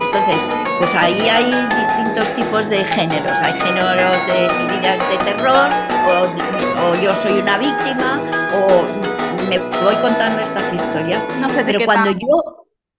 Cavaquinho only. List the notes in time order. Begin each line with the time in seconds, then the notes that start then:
Already playing: E4 G#4 C#5 E5
0.12 G#4 C#5 E5
0.31 F#4 G#4 B4 D#5
0.49 G#4 B4 D#5
0.65 muted cavaquinho stroke
0.81 G#4 B4 D#5
1.19 G#4 B4 D#5
1.35 F#4 G#4 B4 D#5
1.52 G#4 B4 D#5
1.71 A4 C#5 E5 G#5
1.90 C#5 E5 G#5
2.06 muted cavaquinho stroke
2.22 C#5 E5 G#5
2.41 A4 C#5 E5 G#5
2.74 A4 C#5 E5 G#5
2.91 C#5 E5 G#5
3.10 E4 A#4 C#5 F#5
3.29 A#4 C#5 F#5
3.44 muted cavaquinho stroke
3.61 A#4 C#5 F#5
3.98 A#4 C#5 F#5
4.13 E4 A#4 C#5 F#5
4.29 A#4 C#5 F#5
4.49 D#4 A4 B4 D#5
4.67 A4 B4 D#5
4.83 muted cavaquinho stroke
4.99 A4 B4 D#5
5.18 D#4 A4 B4 D#5
5.52 D#4 A4 B4 D#5
5.69 A4 B4 D#5
5.89 D#4 A4 B4 D#5
6.07 A4 B4 D#5
6.22 muted cavaquinho stroke
6.38 A4 B4 D#5
6.76 A4 B4 D#5
6.92 D#4 A4 B4 D#5
7.08 A4 B4 D#5
7.28 G#4 B4 E5
7.61 D#4 G#4 B4 E5
7.77 D#4 G#4 B4 E5
7.97 D#4 G#4 B4 E5
8.15 G#4 B4 E5
8.31 G#4 B4 E5
8.68 G#4 B4 E5
9.02 D#4 G#4 B4 E5
9.18 D#4 G#4 B4 E5
9.56 G#4 B4 E5
9.71 D#4 G#4 B4 E5
9.88 G#4 B4 E5
10.07 A4 B4 C#5 A5
10.41 A4 B4 C#5 A5
10.57 A4 B4 C#5 A5
10.77 A4 B4 C#5 A5
10.96 B4 C#5 A5
11.12 A4 B4 C#5 A5
11.48 A4 B4 C#5 A5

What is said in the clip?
Entonces, pues ahí hay distintos tipos de géneros, hay géneros de mi vida es de terror o, yo soy una víctima o me voy contando estas historias, no sé pero cuando yo